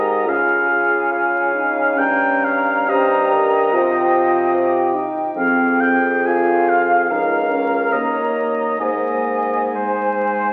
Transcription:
0.00 0.28 G#2 soft
0.00 0.27 G4 medium
0.00 0.29 A#4 soft
0.00 0.30 D#5 soft
0.00 0.30 A#5 soft
0.26 1.98 C#3 soft
0.26 1.54 F4 soft
0.26 0.69 G#4 soft
0.26 1.11 F5 soft
0.26 1.99 G#5 soft
0.69 1.14 G#4 soft
1.11 2.90 C#5 soft
1.11 2.00 F5 soft
1.55 1.97 D#4 medium
1.96 3.75 G2 soft
1.96 2.90 C#4 medium
1.96 2.46 G5 soft
1.96 3.77 A#5 soft
2.45 2.91 F5 medium
2.89 3.75 G4 medium
2.89 3.34 C5 medium
2.89 5.09 D#5 soft
3.33 3.76 A#4 medium
3.73 5.09 C3 medium
3.73 4.96 F4 medium
3.73 4.14 C5 medium
3.73 4.56 G5 soft
4.15 4.57 C5 soft
4.55 5.09 G4 soft
4.55 5.95 G5 soft
4.95 5.35 D#4 medium
5.36 7.06 F2 medium
5.36 5.95 C4 medium
5.36 7.06 G#4 soft
5.36 5.82 F5 soft
5.80 6.28 G5 medium
6.26 7.14 F4 medium
6.26 7.12 F5 soft
6.26 6.71 G#5 soft
6.69 7.09 F5 soft
7.09 7.90 C#2 soft
7.09 7.52 D#4 medium
7.09 7.94 A#4 soft
7.09 7.94 F5 soft
7.09 8.79 A#5 soft
7.51 7.92 C#4 medium
7.92 8.78 D#2 soft
7.92 8.79 A#3 medium
7.92 8.80 C#5 soft
7.92 8.80 D#5 soft
8.79 10.52 G#2 soft
8.79 9.77 A#3 soft
8.79 10.52 C5 soft
8.79 9.64 D#5 soft
8.79 10.52 G#5 soft
9.75 10.52 G#3 soft
9.75 10.52 C5 soft

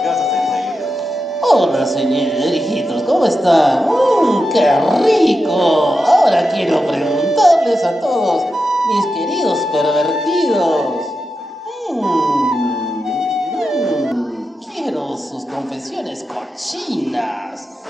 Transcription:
0.00 0.80 F#5 medium
0.79 3.63 D5 medium
3.88 4.42 B5 medium
4.40 4.92 A5 medium
4.91 5.44 F#5 medium
5.42 5.96 D5 medium
5.94 6.98 E5 medium
6.99 7.52 D5 loud
7.51 8.02 E5 medium
8.02 8.49 F#5 medium
8.52 9.04 B5 loud
9.03 11.75 A5 loud
12.02 12.53 B5 loud
12.52 13.01 A5 loud
13.03 13.55 F#5 loud
13.54 14.05 D5 medium
14.04 14.12 E5 medium

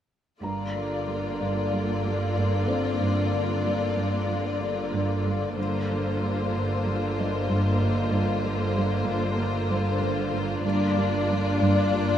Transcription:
0.42 5.53 G1 soft
0.42 0.63 G2 soft
0.42 5.53 G2 soft
0.42 5.52 D3 soft
0.42 5.52 A#3 soft
0.42 5.53 F4 soft
0.42 5.53 D5 soft
0.42 2.33 A#5 soft
0.76 0.95 G3 soft
1.08 1.27 G3 soft
1.41 1.60 G2 soft
1.41 3.29 D5 soft
1.73 1.92 G3 soft
2.05 2.24 G3 soft
2.36 2.55 G2 soft
2.68 2.88 G2 soft
2.68 4.57 C4 soft
2.68 4.57 C5 soft
3.01 3.20 G2 soft
3.33 3.52 G3 soft
3.65 3.84 G3 soft
3.96 4.16 G2 soft
4.29 4.48 G3 soft
4.60 4.80 G3 soft
4.94 5.13 G2 soft
5.26 5.45 G2 soft
5.57 10.60 G1 soft
5.57 5.76 G2 soft
5.57 10.60 G2 soft
5.57 10.60 D3 soft
5.57 10.60 A#3 soft
5.57 10.60 F4 soft
5.57 10.60 C5 soft
5.90 6.09 G3 soft
6.21 6.41 G3 soft
6.54 6.73 G2 soft
6.86 7.05 G3 soft
7.17 7.36 G3 soft
7.17 9.03 D#5 soft
7.49 7.67 G2 soft
7.81 7.99 G2 soft
8.12 8.31 G2 soft
8.43 8.62 G3 soft
8.75 8.93 G3 soft
9.07 9.26 G2 soft
9.38 9.57 G3 soft
9.69 9.88 G3 soft
10.00 10.19 G2 soft
10.32 10.51 G2 soft
10.64 12.17 G1 soft
10.64 10.84 G2 soft
10.64 12.17 G2 soft
10.64 12.17 A#3 soft
10.64 12.17 D4 soft
10.64 12.17 F4 soft
10.64 12.17 D5 soft
10.97 11.16 G3 soft
11.26 11.48 G3 soft
11.26 12.17 D5 soft
11.61 11.80 G2 medium
11.92 12.11 G3 soft

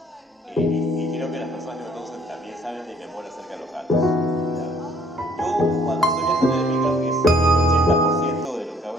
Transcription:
0.56 3.87 E3 medium
0.56 3.88 B3 medium
0.60 3.89 D#4 medium
0.60 3.90 G#4 medium
3.90 5.54 E3 medium
3.90 5.55 B3 medium
3.90 5.56 D#4 medium
3.96 4.01 E4 medium
4.02 5.61 F#4 medium
5.18 5.37 B5 medium
5.39 5.58 G#5 medium
5.58 6.42 E3 medium
5.58 6.43 B3 soft
5.58 6.43 D#4 soft
5.58 6.44 G#4 medium
5.58 5.98 G#5 medium
6.01 6.20 E5 medium
6.01 7.31 C6 medium
6.22 6.41 E5 medium
6.41 7.25 C3 medium
6.41 7.26 C4 medium
6.41 7.26 E4 medium
6.41 7.27 G4 medium
6.41 6.81 C5 medium
6.84 7.23 D5 medium
7.24 7.85 E1 loud
7.24 7.70 E3 medium
7.24 7.70 B3 medium
7.24 7.71 D#4 medium
7.24 7.71 G#4 loud
7.24 8.06 D#6 loud
7.87 8.45 E3 medium
7.87 8.45 B3 medium
7.87 8.45 D#4 medium
7.87 8.45 G#4 medium
7.87 muted fingered electric bass stroke soft

